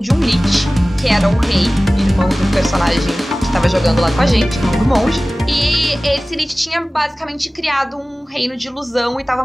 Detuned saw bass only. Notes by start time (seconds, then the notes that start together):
0.10 G1
1.33 D2
1.65 G1
1.87 G1
3.41 F1
3.64 A#1
4.51 F1
5.40 A#1
6.50 A#1
6.94 G1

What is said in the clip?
de um Lich, que era o rei, irmão do personagem que estava jogando lá com a gente, irmão do monge. E esse Lich tinha basicamente criado um reino de ilusão e estava